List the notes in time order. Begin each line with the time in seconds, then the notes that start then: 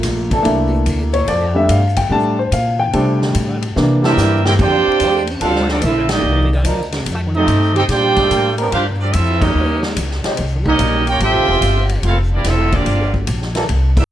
Already playing: A3 A#3 F4
0.03 A#1, snare, hi-hat pedal, ride
0.31 E3 D4 A4, kick, ride
0.43 C2 A3 A#3 D4 E4, ride
0.86 D2, hi-hat pedal, ride
1.13 C#5, ride
1.27 F2 F3 C4 D4 A4 D5, ride
1.54 G3 A3 D4 E5
1.69 G2 F5, hi-hat pedal, ride
1.96 G5, kick, ride
2.10 A2 G3 A3 D4 A5
2.39 C5
2.52 A#2 F5, hi-hat pedal, ride
2.79 G5
2.93 C3 F3 G3 A3 C4 D4 A4, ride
3.22 snare
3.35 A2, hi-hat pedal, ride
3.62 ride
3.76 C3 E3 A#3 D4, snare
4.02 G3 A#3 C4 E4 G4 A4 E5, snare
4.07 A#4
4.17 G2, snare, hi-hat pedal
4.45 A#3 E4 G4 A#4 C5 G5, snare
4.59 F2 C4 D4 F4 G4 C5 D5 G5, kick, crash
4.87 muted upright bass stroke
5.00 E2, hi-hat pedal, ride
5.27 ride
5.41 D2 F3 C4 D4 F4 A4 C5 F5, ride
5.55 snare
5.68 D3 A3 C4 D4 F4 A4 D5, snare
5.82 A#1 C4 E4 F4 A4 E5, hi-hat pedal, ride
6.09 G3 A#3 D#4 G4 D5 D#5, snare, ride
6.23 C2
6.64 D2 F3 D4 D#4 A#4, hi-hat pedal, ride
6.92 snare, ride
7.06 F2, ride
7.35 A3 C4 D#4 G4 A4 D#5
7.47 G2, hi-hat pedal, ride
7.76 C4 D#4 G4 A4 C5 G5, ride
7.88 A#2 G3 D4 F4 G4 C5 D5 G5, snare, ride
8.16 kick, ride
8.30 A2, hi-hat pedal, ride
8.58 G3 C4 D4 A#4, ride
8.72 G2 G3 D4 F4 G4 C5 F5, ride
9.00 F3 G3 C4 D4 F4 G4 D5
9.13 F2 C4 E4 F4 A4 E5, hi-hat pedal, ride
9.42 G3 A#3 C#4 D#4 G4 A#4 D#5, kick, crash
9.55 D#2
9.83 snare
9.96 C#2, hi-hat pedal, ride
10.11 snare
10.24 F3 C#4 D#4 G4, muted upright bass stroke, snare, ride
10.37 C2, ride
10.66 G3 A#3 C#4 D#4 G4 A#4 D#5, kick
10.79 A#1, hi-hat pedal, ride
11.07 A#3 C#4 F4 G4 A#4 C#5 G5, ride
11.20 A1 F3 C4 F4 G4 A4 C5 E5 G5, ride
11.34 F1
11.48 E1
11.61 G1, hi-hat pedal, ride
11.89 ride
12.03 F1 A3 C4 E4 F4, ride
12.07 A4 F5
12.32 A#3 D4 E4 G4 D5
12.44 E1 A3 C4 E4, snare, hi-hat pedal, ride
12.49 C4 F4 A4 E5
12.72 F3 A#3 D4 F4 G4 D5, kick, ride
12.86 G1, ride
13.14 kick
13.27 A#1, hi-hat pedal, ride
13.42 snare
13.55 E3 A#3 D4 A4, snare, ride
13.69 C2, ride
13.97 G3 A#3 D4 E4 G4 A#4 E5, kick, crash